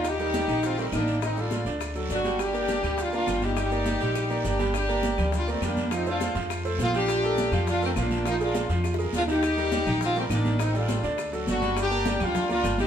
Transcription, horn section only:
X:1
M:4/4
L:1/8
Q:1/4=205
K:Gm
V:1 name="Horn section"
[EG]4 [CF] [A,C] [B,D]2 | [CE] [DF]2 z3 [D^F]2 | [DG]4 [DF] [DF]2 [EG]- | [EG]6 [DG]2 |
[DG]4 [DF] [A,C] [B,D]2 | [CE] [DF]2 z3 [CF] [DG]- | [DG]4 [DF] [A,C] [B,D]2 | [B,E] [DF]2 z3 [DF] [EG]- |
[EG]4 [CF] [A,C] [B,D]2 | [CE] [DF]2 z3 [D^F]2 | [DG]3 [DF]2 [DF]2 [EG] |]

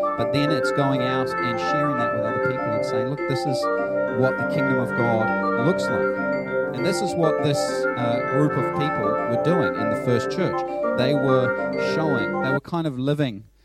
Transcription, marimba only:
X:1
M:3/4
L:1/16
Q:1/4=100
K:F
V:1 name="Marimba"
z D c z D z2 c z F z D | z D c z D z2 c z F z D | z D c z D C z c z F z D | z D c z D C z c z F z D |
c D c z D C z c z F z D | c D c z D C z c z F z D | c D c z D C B c z F z D |]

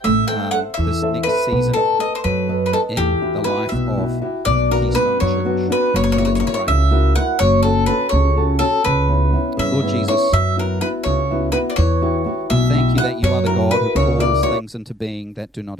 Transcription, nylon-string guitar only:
X:1
M:6/8
L:1/8
Q:3/8=82
K:Em
V:1 name="Nylon-string guitar"
A, [Ace] [Ace] E, [Ace] [Ace] | B, [AB^d] [ABd] F, [ABd] [ABd] | E, [EFG] [EFG] B,, [EFG] [EFG] | [K:F#phr] B,, [B,DF] [B,DF] F, [B,DF] [B,DF] |
F, [EF^A] [EFA] C, [EFA] [EFA] | F, [CFA] [CFA] C, [CFA] [CFA] | C, [B,CE] [B,CE] C, [B,CE] [B,CE] | F, [B,EF] [B,EF] C, [B,EF] [B,EF] |
E, [EFG] [EFG] B,, [EFG] [EFG] | F, [EF^A] [EFA] C, [EFA] [EFA] |]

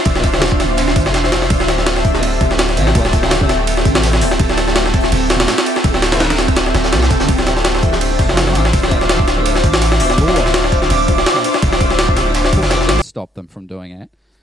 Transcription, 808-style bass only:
X:1
M:4/4
L:1/16
Q:"Swing 16ths" 1/4=166
K:Dm
V:1 name="808-style bass" clef=bass
D,,,8- D,,,2 A,,, E,,,4- E,,, | D,,,8- D,,,2 D,,,4 A,,,2 | D,,,8- D,,,2 A,,,4 D,,,2 | D,,,8 D,,,4 z4 |
D,,,8- D,,,2 D,,,2 C,,2 D,,,2 | D,,,8- D,,,2 F,,,4 A,,,2 | D,,,8- D,,,2 A,,,4 D,,,2 | D,,,8 D,,,4 z4 |
D,,,8- D,,,2 A,,, E,,,3 A,,, z |]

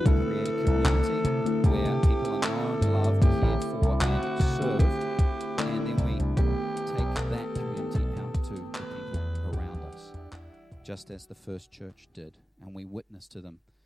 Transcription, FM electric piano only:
X:1
M:4/4
L:1/16
Q:"Swing 16ths" 1/4=76
K:Clyd
V:1 name="FM electric piano"
[D,A,CE]6- [D,A,CE] [D,A,CE]8- [D,A,CE] | [D,A,CE]6- [D,A,CE] [D,A,CG]4- [D,A,CG] [D,A,CD] [D,A,CE]3 | [^D,A,B,G]6- [D,A,B,G] [D,A,B,G]8- [D,A,B,G] | [E,G,Df]6- [E,G,Df] [E,G,DF]4- [E,G,DF] [E,G,DE] [E,G,Df]3 |]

